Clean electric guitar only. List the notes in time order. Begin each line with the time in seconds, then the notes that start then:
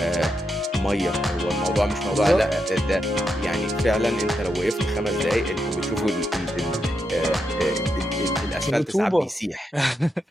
0.48 muted clean electric guitar stroke
0.74 C#4 F4 G#4 C5
1.13 C#4 F4 G#4 C5
1.39 C#4 F4 G#4 C5
1.50 G#5
1.75 F5, muted clean electric guitar stroke
1.89 muted clean electric guitar stroke
2.26 C#5
2.51 muted clean electric guitar stroke
2.76 C#4 F4 G#4 C5
3.16 C#4 F4 G#4 C5
3.42 C#4 F4 G#4 C5
3.78 muted clean electric guitar stroke
3.92 muted clean electric guitar stroke
4.55 muted clean electric guitar stroke
4.80 C#4 F4 G#4 C5
5.19 C#4 F4 G#4 C5
5.45 C#4 F4 G#4 C5
5.82 muted clean electric guitar stroke
5.96 muted clean electric guitar stroke
6.58 muted clean electric guitar stroke
6.83 C#4 G#4 A#4 C5
7.23 C#4 G#4 A#4 D#5
7.48 C#4 G#4 A#4 C5
7.85 muted clean electric guitar stroke
8.00 muted clean electric guitar stroke
8.62 muted clean electric guitar stroke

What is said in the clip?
آه مية. هو الموضوع مش موضوع لا ده يعني فعلا أنت لو وقفت خمس دقايق أنتوا بتشوفوا ال ال ال آه آه، ال ال الأسفلت ساعات بيسيح.